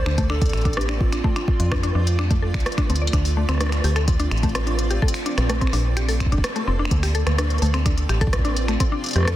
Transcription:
Already playing: C4 F4 C5 D5
0.06 D2 D4, finger snap
0.18 A3, kick, closed hi-hat
0.30 D4 A4, finger snap
0.42 kick, closed hi-hat
0.46 closed hi-hat
0.49 finger snap, closed hi-hat
0.53 A1, closed hi-hat
0.57 closed hi-hat
0.61 D4, closed hi-hat
0.65 kick, closed hi-hat
0.73 D4 G4, cross-stick, closed hi-hat
0.81 closed hi-hat
0.89 D4, finger snap
1.01 F4, kick
1.12 D4, finger snap, closed hi-hat
1.24 A3 D5, kick
1.36 D4, finger snap, closed hi-hat
1.48 kick
1.60 F2, closed hi-hat
1.72 D4, finger snap, kick, cross-stick
1.83 D4, closed hi-hat
1.95 F2 D4
2.07 closed hi-hat
2.19 D4, finger snap
2.31 A3, kick, closed hi-hat
2.42 A4
2.54 C2, finger snap, kick, closed hi-hat
2.60 closed hi-hat
2.66 cross-stick, closed hi-hat
2.72 closed hi-hat
2.78 D4, finger snap, kick, closed hi-hat
2.90 D2 C4, closed hi-hat
2.96 closed hi-hat
3.02 D5
3.07 closed hi-hat
3.13 D2 C4 D4 F4 D5, finger snap, kick, closed hi-hat
3.25 open hi-hat
3.37 A3
3.49 D2 C4, finger snap, cross-stick, closed hi-hat
3.52 cross-stick
3.55 cross-stick
3.58 cross-stick
3.61 D4, cross-stick, closed hi-hat
3.63 cross-stick
3.66 cross-stick
3.69 finger snap, cross-stick, closed hi-hat
3.84 D2 G4, open hi-hat
3.96 A4, finger snap, closed hi-hat
4.08 kick, closed hi-hat
4.20 D4, closed hi-hat
4.31 A1, finger snap, closed hi-hat
4.37 closed hi-hat
4.43 A3, kick, closed hi-hat
4.49 closed hi-hat
4.55 C4, finger snap, cross-stick, closed hi-hat
4.67 D4, closed hi-hat
4.79 closed hi-hat
4.90 G4, closed hi-hat
5.02 A#3 A4 D5, kick
5.08 closed hi-hat
5.14 finger snap, open hi-hat
5.26 D4, closed hi-hat
5.38 A#1, finger snap, cross-stick, closed hi-hat
5.49 A3, cross-stick, closed hi-hat
5.61 C4, kick, closed hi-hat
5.67 finger snap
5.73 A#1 D4, open hi-hat
5.97 G4, finger snap, closed hi-hat
6.09 A4, open hi-hat
6.20 finger snap, kick, closed hi-hat
6.26 kick
6.32 F1 D4, kick, closed hi-hat
6.38 kick
6.44 finger snap, cross-stick, closed hi-hat
6.56 A3, closed hi-hat
6.68 F1 C4
6.79 D4
6.85 finger snap
6.91 D2 C4 F4, kick, closed hi-hat
7.03 G4, finger snap, open hi-hat
7.15 A4, closed hi-hat
7.27 D2, finger snap, cross-stick, closed hi-hat
7.38 D4, cross-stick, closed hi-hat
7.50 closed hi-hat
7.58 D2 A3, closed hi-hat, open hi-hat
7.66 closed hi-hat
7.74 C4, finger snap, closed hi-hat
7.86 D4, finger snap, kick, closed hi-hat
7.98 closed hi-hat
8.09 A1 G4, finger snap, closed hi-hat
8.21 A4, kick, closed hi-hat
8.27 kick
8.33 kick, cross-stick, closed hi-hat
8.39 kick
8.45 D4, closed hi-hat
8.57 closed hi-hat
8.68 A3, finger snap, closed hi-hat
8.80 A3 C4, kick, closed hi-hat
8.92 D4
9.04 closed hi-hat
9.06 closed hi-hat
9.09 closed hi-hat
9.11 closed hi-hat
9.13 F2, cross-stick, closed hi-hat
9.16 G4, cross-stick, closed hi-hat
9.20 cross-stick
9.23 cross-stick
9.25 A4, finger snap, cross-stick
9.28 cross-stick, closed hi-hat

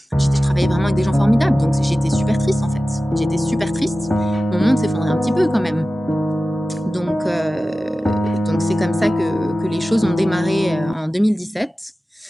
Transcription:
0.12 C#2
0.62 G#2
1.13 C#3
2.12 G#2
3.12 E3
4.11 G#2
4.61 D#3
5.10 B3
6.08 D#3
7.07 D#4
8.05 G#2
8.54 E3
9.03 E4
10.02 E3

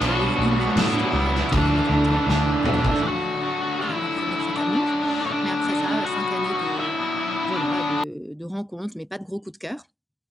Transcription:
0.01 B1 B2 F#3 B3 D4 F#4 F#5, crash
0.20 F#3 B3 D4
0.38 B1 B2 F#3 B3 D4
0.58 F#3 B3 D4
0.76 A2 B2 F#3 B3 D4 E4 E5, snare, crash
0.96 F#3 B3 D4
1.13 C#2 B2 F#3 B3 D4
1.34 F#3 B3 D4, snare
1.52 D2 D3 E3 A3 D4 D5, kick, crash
1.57 D4
1.71 E3 A3 D4
1.89 D2 D3 E3 A3 D4
2.09 E3 A3 D4
2.27 D2 D3 E3 A3 D4 D5, snare
2.64 B2 D3 E3 A3 D4, mid tom
2.84 E3 A3 D4, kick
3.02 D3 F#3 A3 D4
3.07 F#4 F#5
3.40 D3 F#3 A3 D4
3.59 F#3 A3 D4
3.78 D3 F#3 A3 D4 E4 E5
3.97 F#3 A3 D4
4.16 D3 F#3 A3 D4
4.35 F#3 A3 D4
4.56 D4 D5
4.73 F#3 A3 D4
5.09 F#3 A3 D4
5.26 D3 F#3 A3 C#5
5.30 D4 D5
5.66 D3 F#3 A3 D4
5.86 F#3 A3 D4
6.04 B2 F#3 B3 D4 F#4 F#5
6.42 B2 F#3 B3 D4
6.61 F#3 B3 D4
6.80 B2 F#3 B3 D4 E4 E5
6.98 F#3 B3 D4
7.17 B2 F#3 B3 D4
7.36 F#3 B3 D4
7.56 D4 D5
7.73 F#3 B3 D4

